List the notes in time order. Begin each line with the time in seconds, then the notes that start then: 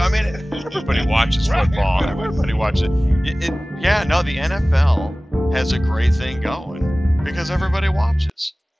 Already playing: A#1 D3 G3 C4 F4 A4
0.02 maracas
0.15 D5, maracas
0.37 ride, maracas
0.52 A#4, snare, hi-hat pedal, ride, maracas
0.73 D3 G3 C4 F4 C5, maracas
0.87 A1 D3 G3 A#3 C4 F4 A4, kick, low conga, maracas
1.12 kick, snare, ride, maracas
1.26 ride, high conga, maracas
1.50 maracas
1.63 kick, high conga, low conga, maracas
1.87 ride, high conga, maracas
1.98 F1 D3 G3 C4 F4 A4, snare, hi-hat pedal, ride, maracas
2.24 maracas
2.37 B1, kick, low conga, maracas
2.61 ride, high conga, maracas
2.72 A#1 D3 G3 C4 F4 A4, kick, ride, maracas
2.98 maracas
3.11 F4, kick, maracas
3.33 ride, maracas
3.48 snare, hi-hat pedal, ride, maracas
3.70 D3 G3 C4 F4 G4, maracas
3.84 C2 D3 G3 C4 F4 A4, kick, low conga, maracas
4.09 kick, ride, maracas
4.22 ride, high conga, maracas
4.46 maracas
4.59 D#2, kick, snare, high conga, low conga, maracas
4.83 ride, high conga, maracas
4.96 snare, hi-hat pedal, ride, maracas
5.20 maracas
5.32 D2 D3 G3 C4 F4 A4, kick, snare, low conga, maracas
5.58 ride, high conga, maracas
5.70 D2 G4, kick, ride, maracas
5.94 maracas
6.07 kick, maracas
6.30 snare, ride, maracas
6.45 snare, hi-hat pedal, ride, maracas
6.66 D3 G3 C4 F4 C5, maracas
6.79 D2 D3 G3 C4 F4 C5, kick, low conga, maracas
7.05 kick, ride, maracas
7.19 D3 G4, ride, high conga, maracas
7.43 maracas
7.56 D2, kick, snare, high conga, low conga, maracas
7.79 ride, high conga, maracas
7.93 D2 F4, maracas
8.17 maracas